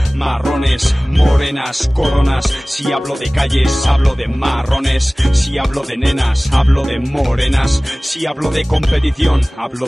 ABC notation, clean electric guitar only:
X:1
M:4/4
L:1/16
Q:1/4=75
K:C#dor
V:1 name="Clean electric guitar"
z2 [CEGc] z3 [CEGc] z3 [CFAc] [CFAc] z2 [CFAc] z | z2 [CEGc] z3 [CEGc] z3 [CFAc] z3 [CFAc] z | z2 [CEGc] z3 [CEGc] z3 [CFAc] z3 [CFAc] z |]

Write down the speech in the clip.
Marrones, morenas, coronas. Si hablo de calles, hablo de marrones. Si hablo de nenas, hablo de morenas. Si hablo de competición, hablo